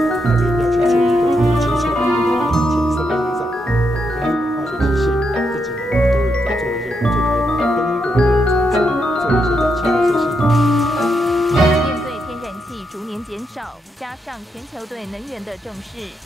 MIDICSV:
0, 0, Header, 1, 9, 480
1, 0, Start_track
1, 0, Key_signature, -6, "minor"
1, 0, Tempo, 570885
1, 203, Time_signature, 4, 2, 24, 8
1, 3084, Tempo, 561272
1, 8364, Tempo, 568182
1, 11654, End_track
2, 0, Start_track
2, 0, Title_t, "Glockenspiel"
2, 0, Program_c, 0, 9
2, 90, Note_on_c, 0, 90, 53
2, 199, Note_off_c, 0, 90, 0
2, 215, Note_on_c, 0, 89, 53
2, 1261, Note_off_c, 0, 89, 0
2, 1296, Note_on_c, 0, 86, 45
2, 1404, Note_off_c, 0, 86, 0
2, 1415, Note_on_c, 0, 87, 51
2, 1523, Note_off_c, 0, 87, 0
2, 1538, Note_on_c, 0, 86, 45
2, 1645, Note_off_c, 0, 86, 0
2, 1647, Note_on_c, 0, 83, 49
2, 1758, Note_off_c, 0, 83, 0
2, 1767, Note_on_c, 0, 82, 41
2, 1879, Note_off_c, 0, 82, 0
2, 1889, Note_on_c, 0, 83, 45
2, 2000, Note_off_c, 0, 83, 0
2, 2012, Note_on_c, 0, 86, 38
2, 2121, Note_off_c, 0, 86, 0
2, 2132, Note_on_c, 0, 87, 51
2, 2463, Note_off_c, 0, 87, 0
2, 2500, Note_on_c, 0, 89, 47
2, 2605, Note_off_c, 0, 89, 0
2, 2613, Note_on_c, 0, 90, 53
2, 2943, Note_off_c, 0, 90, 0
2, 2964, Note_on_c, 0, 92, 47
2, 3075, Note_off_c, 0, 92, 0
2, 3085, Note_on_c, 0, 94, 55
2, 3309, Note_off_c, 0, 94, 0
2, 3333, Note_on_c, 0, 92, 51
2, 3441, Note_off_c, 0, 92, 0
2, 3453, Note_on_c, 0, 90, 46
2, 3561, Note_off_c, 0, 90, 0
2, 3574, Note_on_c, 0, 87, 53
2, 3906, Note_off_c, 0, 87, 0
2, 3937, Note_on_c, 0, 89, 45
2, 4045, Note_off_c, 0, 89, 0
2, 4055, Note_on_c, 0, 91, 50
2, 4387, Note_off_c, 0, 91, 0
2, 4412, Note_on_c, 0, 92, 51
2, 4521, Note_off_c, 0, 92, 0
2, 4532, Note_on_c, 0, 94, 55
2, 4863, Note_off_c, 0, 94, 0
2, 4887, Note_on_c, 0, 95, 48
2, 4998, Note_off_c, 0, 95, 0
2, 5008, Note_on_c, 0, 97, 57
2, 5343, Note_off_c, 0, 97, 0
2, 5371, Note_on_c, 0, 95, 57
2, 5481, Note_off_c, 0, 95, 0
2, 5492, Note_on_c, 0, 94, 60
2, 5824, Note_off_c, 0, 94, 0
2, 5856, Note_on_c, 0, 92, 51
2, 5963, Note_off_c, 0, 92, 0
2, 5976, Note_on_c, 0, 86, 59
2, 6307, Note_off_c, 0, 86, 0
2, 6347, Note_on_c, 0, 87, 53
2, 6449, Note_off_c, 0, 87, 0
2, 6465, Note_on_c, 0, 89, 60
2, 6791, Note_off_c, 0, 89, 0
2, 6821, Note_on_c, 0, 90, 61
2, 6926, Note_off_c, 0, 90, 0
2, 6947, Note_on_c, 0, 92, 62
2, 7161, Note_off_c, 0, 92, 0
2, 7187, Note_on_c, 0, 90, 75
2, 7400, Note_off_c, 0, 90, 0
2, 7426, Note_on_c, 0, 89, 73
2, 7528, Note_off_c, 0, 89, 0
2, 7537, Note_on_c, 0, 85, 53
2, 7644, Note_off_c, 0, 85, 0
2, 7661, Note_on_c, 0, 87, 65
2, 7765, Note_off_c, 0, 87, 0
2, 7775, Note_on_c, 0, 89, 57
2, 7882, Note_off_c, 0, 89, 0
2, 7897, Note_on_c, 0, 90, 70
2, 8003, Note_off_c, 0, 90, 0
2, 8013, Note_on_c, 0, 89, 63
2, 8121, Note_off_c, 0, 89, 0
2, 8138, Note_on_c, 0, 87, 71
2, 8356, Note_off_c, 0, 87, 0
2, 8369, Note_on_c, 0, 89, 63
2, 8589, Note_off_c, 0, 89, 0
2, 8613, Note_on_c, 0, 87, 67
2, 8831, Note_off_c, 0, 87, 0
2, 8842, Note_on_c, 0, 86, 61
2, 9178, Note_off_c, 0, 86, 0
2, 9200, Note_on_c, 0, 87, 53
2, 9314, Note_off_c, 0, 87, 0
2, 9324, Note_on_c, 0, 89, 57
2, 9776, Note_off_c, 0, 89, 0
2, 9796, Note_on_c, 0, 87, 60
2, 10068, Note_off_c, 0, 87, 0
2, 11654, End_track
3, 0, Start_track
3, 0, Title_t, "Violin section"
3, 0, Program_c, 1, 48
3, 692, Note_on_c, 1, 77, 51
3, 1048, Note_off_c, 1, 77, 0
3, 1665, Note_on_c, 1, 77, 48
3, 2014, Note_off_c, 1, 77, 0
3, 2619, Note_on_c, 1, 78, 48
3, 2969, Note_off_c, 1, 78, 0
3, 3574, Note_on_c, 1, 78, 48
3, 3929, Note_off_c, 1, 78, 0
3, 4529, Note_on_c, 1, 79, 49
3, 4884, Note_off_c, 1, 79, 0
3, 5496, Note_on_c, 1, 80, 57
3, 5849, Note_off_c, 1, 80, 0
3, 6453, Note_on_c, 1, 77, 59
3, 6807, Note_off_c, 1, 77, 0
3, 7409, Note_on_c, 1, 80, 69
3, 7764, Note_off_c, 1, 80, 0
3, 8372, Note_on_c, 1, 78, 66
3, 8724, Note_off_c, 1, 78, 0
3, 9328, Note_on_c, 1, 80, 52
3, 9688, Note_off_c, 1, 80, 0
3, 9812, Note_on_c, 1, 78, 51
3, 10077, Note_off_c, 1, 78, 0
3, 11654, End_track
4, 0, Start_track
4, 0, Title_t, "Violin section"
4, 0, Program_c, 2, 48
4, 688, Note_on_c, 2, 75, 50
4, 1046, Note_off_c, 2, 75, 0
4, 1653, Note_on_c, 2, 74, 46
4, 2007, Note_off_c, 2, 74, 0
4, 2606, Note_on_c, 2, 75, 42
4, 2962, Note_off_c, 2, 75, 0
4, 3573, Note_on_c, 2, 75, 46
4, 3928, Note_off_c, 2, 75, 0
4, 4532, Note_on_c, 2, 75, 45
4, 4885, Note_off_c, 2, 75, 0
4, 5495, Note_on_c, 2, 75, 56
4, 5848, Note_off_c, 2, 75, 0
4, 6454, Note_on_c, 2, 74, 51
4, 6808, Note_off_c, 2, 74, 0
4, 7420, Note_on_c, 2, 75, 68
4, 7770, Note_off_c, 2, 75, 0
4, 8371, Note_on_c, 2, 75, 54
4, 8724, Note_off_c, 2, 75, 0
4, 9316, Note_on_c, 2, 74, 51
4, 9682, Note_off_c, 2, 74, 0
4, 9810, Note_on_c, 2, 75, 50
4, 10076, Note_off_c, 2, 75, 0
4, 11654, End_track
5, 0, Start_track
5, 0, Title_t, "French horn section"
5, 0, Program_c, 3, 60
5, 81, Note_on_c, 3, 66, 62
5, 136, Note_off_c, 3, 66, 0
5, 208, Note_on_c, 3, 65, 66
5, 1269, Note_off_c, 3, 65, 0
5, 1298, Note_on_c, 3, 62, 55
5, 1407, Note_on_c, 3, 63, 59
5, 1413, Note_off_c, 3, 62, 0
5, 1525, Note_off_c, 3, 63, 0
5, 1540, Note_on_c, 3, 62, 52
5, 1651, Note_off_c, 3, 62, 0
5, 1656, Note_on_c, 3, 59, 52
5, 1769, Note_off_c, 3, 59, 0
5, 1787, Note_on_c, 3, 58, 50
5, 1895, Note_off_c, 3, 58, 0
5, 1900, Note_on_c, 3, 59, 52
5, 2011, Note_off_c, 3, 59, 0
5, 2022, Note_on_c, 3, 62, 51
5, 2072, Note_off_c, 3, 62, 0
5, 2128, Note_on_c, 3, 63, 57
5, 2479, Note_off_c, 3, 63, 0
5, 2495, Note_on_c, 3, 65, 54
5, 2608, Note_off_c, 3, 65, 0
5, 2612, Note_on_c, 3, 66, 59
5, 2961, Note_off_c, 3, 66, 0
5, 2982, Note_on_c, 3, 68, 48
5, 3081, Note_on_c, 3, 70, 62
5, 3090, Note_off_c, 3, 68, 0
5, 3319, Note_off_c, 3, 70, 0
5, 3336, Note_on_c, 3, 68, 57
5, 3449, Note_off_c, 3, 68, 0
5, 3455, Note_on_c, 3, 66, 51
5, 3562, Note_on_c, 3, 63, 57
5, 3571, Note_off_c, 3, 66, 0
5, 3925, Note_off_c, 3, 63, 0
5, 3939, Note_on_c, 3, 65, 56
5, 4042, Note_on_c, 3, 67, 60
5, 4051, Note_off_c, 3, 65, 0
5, 4398, Note_off_c, 3, 67, 0
5, 4418, Note_on_c, 3, 68, 65
5, 4532, Note_off_c, 3, 68, 0
5, 4533, Note_on_c, 3, 70, 77
5, 4882, Note_off_c, 3, 70, 0
5, 4901, Note_on_c, 3, 71, 64
5, 5012, Note_on_c, 3, 73, 79
5, 5014, Note_off_c, 3, 71, 0
5, 5363, Note_off_c, 3, 73, 0
5, 5379, Note_on_c, 3, 71, 66
5, 5493, Note_off_c, 3, 71, 0
5, 5495, Note_on_c, 3, 70, 62
5, 5745, Note_off_c, 3, 70, 0
5, 5850, Note_on_c, 3, 68, 66
5, 5903, Note_off_c, 3, 68, 0
5, 5967, Note_on_c, 3, 62, 76
5, 6320, Note_off_c, 3, 62, 0
5, 6337, Note_on_c, 3, 63, 68
5, 6452, Note_off_c, 3, 63, 0
5, 6455, Note_on_c, 3, 65, 82
5, 6804, Note_off_c, 3, 65, 0
5, 6812, Note_on_c, 3, 66, 74
5, 6927, Note_on_c, 3, 68, 91
5, 6929, Note_off_c, 3, 66, 0
5, 7166, Note_off_c, 3, 68, 0
5, 7174, Note_on_c, 3, 66, 74
5, 7405, Note_off_c, 3, 66, 0
5, 7417, Note_on_c, 3, 65, 74
5, 7531, Note_off_c, 3, 65, 0
5, 7548, Note_on_c, 3, 61, 67
5, 7649, Note_on_c, 3, 63, 81
5, 7655, Note_off_c, 3, 61, 0
5, 7765, Note_off_c, 3, 63, 0
5, 7792, Note_on_c, 3, 65, 71
5, 7840, Note_off_c, 3, 65, 0
5, 7904, Note_on_c, 3, 66, 82
5, 7953, Note_off_c, 3, 66, 0
5, 8028, Note_on_c, 3, 65, 70
5, 8077, Note_off_c, 3, 65, 0
5, 8133, Note_on_c, 3, 63, 76
5, 8240, Note_off_c, 3, 63, 0
5, 8372, Note_on_c, 3, 65, 92
5, 8603, Note_off_c, 3, 65, 0
5, 8615, Note_on_c, 3, 63, 76
5, 8720, Note_off_c, 3, 63, 0
5, 8847, Note_on_c, 3, 62, 83
5, 9198, Note_off_c, 3, 62, 0
5, 9222, Note_on_c, 3, 63, 58
5, 9331, Note_off_c, 3, 63, 0
5, 9331, Note_on_c, 3, 65, 56
5, 9804, Note_off_c, 3, 65, 0
5, 9825, Note_on_c, 3, 63, 61
5, 10019, Note_off_c, 3, 63, 0
5, 11654, End_track
6, 0, Start_track
6, 0, Title_t, "Viola section"
6, 0, Program_c, 4, 48
6, 690, Note_on_c, 4, 59, 56
6, 1025, Note_off_c, 4, 59, 0
6, 1060, Note_on_c, 4, 61, 46
6, 1166, Note_on_c, 4, 62, 54
6, 1174, Note_off_c, 4, 61, 0
6, 1520, Note_off_c, 4, 62, 0
6, 1541, Note_on_c, 4, 63, 46
6, 1587, Note_off_c, 4, 63, 0
6, 1648, Note_on_c, 4, 65, 58
6, 2000, Note_off_c, 4, 65, 0
6, 2017, Note_on_c, 4, 62, 44
6, 2063, Note_off_c, 4, 62, 0
6, 2606, Note_on_c, 4, 58, 49
6, 2962, Note_off_c, 4, 58, 0
6, 3568, Note_on_c, 4, 58, 47
6, 3925, Note_off_c, 4, 58, 0
6, 4528, Note_on_c, 4, 58, 49
6, 4884, Note_off_c, 4, 58, 0
6, 5490, Note_on_c, 4, 56, 50
6, 5846, Note_off_c, 4, 56, 0
6, 6458, Note_on_c, 4, 58, 60
6, 6810, Note_off_c, 4, 58, 0
6, 7409, Note_on_c, 4, 56, 60
6, 7764, Note_off_c, 4, 56, 0
6, 8366, Note_on_c, 4, 58, 65
6, 8721, Note_off_c, 4, 58, 0
6, 9328, Note_on_c, 4, 58, 52
6, 9688, Note_off_c, 4, 58, 0
6, 9812, Note_on_c, 4, 66, 56
6, 10077, Note_off_c, 4, 66, 0
6, 11654, End_track
7, 0, Start_track
7, 0, Title_t, "Cello section"
7, 0, Program_c, 5, 48
7, 203, Note_on_c, 5, 46, 58
7, 585, Note_off_c, 5, 46, 0
7, 1170, Note_on_c, 5, 46, 57
7, 1549, Note_off_c, 5, 46, 0
7, 2133, Note_on_c, 5, 51, 52
7, 2508, Note_off_c, 5, 51, 0
7, 3083, Note_on_c, 5, 46, 47
7, 3464, Note_off_c, 5, 46, 0
7, 4048, Note_on_c, 5, 49, 55
7, 4427, Note_off_c, 5, 49, 0
7, 5005, Note_on_c, 5, 47, 52
7, 5386, Note_off_c, 5, 47, 0
7, 5965, Note_on_c, 5, 46, 65
7, 6345, Note_off_c, 5, 46, 0
7, 6929, Note_on_c, 5, 47, 63
7, 7307, Note_off_c, 5, 47, 0
7, 7887, Note_on_c, 5, 46, 71
7, 8266, Note_off_c, 5, 46, 0
7, 8846, Note_on_c, 5, 46, 64
7, 9224, Note_off_c, 5, 46, 0
7, 9805, Note_on_c, 5, 51, 53
7, 10073, Note_off_c, 5, 51, 0
7, 11654, End_track
8, 0, Start_track
8, 0, Title_t, "Double bass section"
8, 0, Program_c, 6, 48
8, 202, Note_on_c, 6, 34, 62
8, 584, Note_off_c, 6, 34, 0
8, 1169, Note_on_c, 6, 34, 59
8, 1548, Note_off_c, 6, 34, 0
8, 2128, Note_on_c, 6, 39, 57
8, 2506, Note_off_c, 6, 39, 0
8, 3084, Note_on_c, 6, 34, 51
8, 3465, Note_off_c, 6, 34, 0
8, 4049, Note_on_c, 6, 37, 59
8, 4427, Note_off_c, 6, 37, 0
8, 5007, Note_on_c, 6, 35, 57
8, 5387, Note_off_c, 6, 35, 0
8, 5971, Note_on_c, 6, 34, 64
8, 6349, Note_off_c, 6, 34, 0
8, 6928, Note_on_c, 6, 35, 63
8, 7306, Note_off_c, 6, 35, 0
8, 7882, Note_on_c, 6, 34, 77
8, 8263, Note_off_c, 6, 34, 0
8, 8844, Note_on_c, 6, 34, 66
8, 9223, Note_off_c, 6, 34, 0
8, 9808, Note_on_c, 6, 39, 59
8, 10075, Note_off_c, 6, 39, 0
8, 11654, End_track
9, 0, Start_track
9, 0, Title_t, "Drums"
9, 2132, Note_on_c, 9, 81, 34
9, 2216, Note_off_c, 9, 81, 0
9, 11654, End_track
0, 0, End_of_file